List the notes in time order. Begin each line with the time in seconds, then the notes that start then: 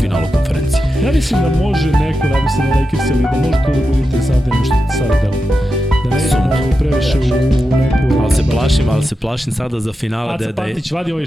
Already playing: G1
0.12 B3 D4 F#4 E5, closed hi-hat
0.23 cross-stick, closed hi-hat
0.33 C2 D5, kick, closed hi-hat
0.53 C4 E4 G4, cross-stick, closed hi-hat
0.63 C2, closed hi-hat
0.73 E5, kick, closed hi-hat
0.83 C2, cross-stick
0.92 C4 E4 G4, closed hi-hat
1.03 closed hi-hat
1.13 kick, closed hi-hat
1.33 C2 C4 E4 G4 F#5, cross-stick, closed hi-hat
1.44 C4 E4 G4, closed hi-hat
1.53 C2, kick, closed hi-hat
1.73 C4 E4 G4 G5, closed hi-hat
1.84 closed hi-hat
1.93 G1 A5, kick, closed hi-hat
2.12 B3 D4 G4, cross-stick, closed hi-hat
2.21 G1 G5, closed hi-hat
2.33 B5, kick, closed hi-hat
2.42 G1 A5
2.53 B3 D4 G4, closed hi-hat
2.59 G5
2.64 closed hi-hat
2.71 A5, kick, closed hi-hat
2.93 G1 B3 D4 G4, cross-stick, closed hi-hat
2.99 B3 D4 G5
3.03 G4, closed hi-hat
3.13 B1, kick, closed hi-hat
3.24 F#5
3.32 B3 D4 G4, closed hi-hat
3.43 cross-stick, closed hi-hat
3.53 C2 E5, kick, closed hi-hat
3.65 D5
3.72 C4 E4 G4, cross-stick, closed hi-hat
3.81 C2, closed hi-hat
3.93 kick, closed hi-hat
4.02 C2, cross-stick
4.12 C4 E4 F#4, closed hi-hat
4.23 closed hi-hat
4.33 kick, closed hi-hat
4.51 C2 C4 E4 A4 B5, cross-stick, closed hi-hat
4.60 C4 E4 G4, closed hi-hat
4.71 G#1 A5, kick, closed hi-hat
4.89 C4 E4 G4 G5, closed hi-hat
5.04 closed hi-hat
5.10 G1 D5, kick, closed hi-hat
5.30 B3 D4 G4, cross-stick, closed hi-hat
5.42 G1, closed hi-hat
5.50 B4, kick, closed hi-hat
5.62 G1
5.70 B3 D4 G4, closed hi-hat
5.82 closed hi-hat
5.91 B5, kick, closed hi-hat
6.10 G1 B3 D4 G4 G5, cross-stick, closed hi-hat
6.21 B3 D4 F#4, closed hi-hat
6.31 B1 F#5, kick, closed hi-hat
6.51 B3 D4 A4 E5, closed hi-hat
6.62 cross-stick, closed hi-hat
6.71 C2, kick, closed hi-hat
6.90 C4 E4 G4 D5, cross-stick, closed hi-hat
7.00 C2, closed hi-hat
7.11 kick, closed hi-hat
7.22 C2, cross-stick
7.31 C4 E4 G4 D5, closed hi-hat
7.42 closed hi-hat
7.51 kick, snare
7.71 C2 C4 E4 G4 E5, high tom
7.80 C4 E4 A4
7.90 C2 G5, kick, mid tom
8.10 A3 C4 D4 E4 G4, floor tom
8.31 D2, kick, crash
8.50 A3 D4 G4, cross-stick, closed hi-hat
8.60 D2 A3 D4 G4, closed hi-hat
8.71 kick, closed hi-hat
8.80 cross-stick
8.91 D3, closed hi-hat
9.01 closed hi-hat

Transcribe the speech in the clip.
finalu da. konferencije. Ja mislim da može neko, nadam se na Lakers, ali da može to da bude interesantnije nego što sada delo. Da ne idemo ovaj previše u, u neku... Ali se plašim, ali se plašim sada za finale Aca da, da Pantić vadi ovaj